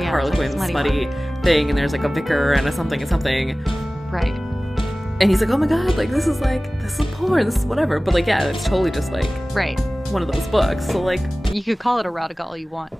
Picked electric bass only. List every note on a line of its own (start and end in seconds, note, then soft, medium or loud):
0.05 0.28 C2 medium
0.33 0.56 C2 medium
0.61 0.84 C2 medium
0.89 1.11 C2 medium
1.16 1.39 C2 medium
1.44 1.67 C2 medium
1.72 2.17 D2 medium
2.28 2.50 D2 medium
2.55 2.78 D2 medium
2.83 3.06 D2 medium
3.11 3.34 D2 medium
3.39 3.61 D2 medium
3.66 3.89 D2 medium
3.94 4.17 D2 medium
4.22 4.45 G1 medium
4.50 4.73 G1 medium
4.77 5.00 G1 medium
5.05 5.28 G1 medium
5.33 5.56 G1 medium
5.61 5.84 G1 medium
5.88 6.11 G1 medium
6.16 6.39 G1 medium
6.44 6.67 G1 medium
6.72 6.95 G1 medium
7.00 7.23 G1 medium
7.27 7.50 G1 medium
7.55 7.78 G1 medium
7.83 8.06 G1 medium
8.11 8.33 G1 medium
8.39 8.61 G1 medium
8.66 8.89 C2 medium
8.94 9.17 C2 medium
9.22 9.45 C2 medium
9.50 9.72 C2 medium
9.78 10.00 C2 medium
10.05 10.28 C2 medium
10.33 10.56 C2 medium
10.61 11.07 D2 medium
11.16 11.39 D2 medium
11.44 11.53 D2 medium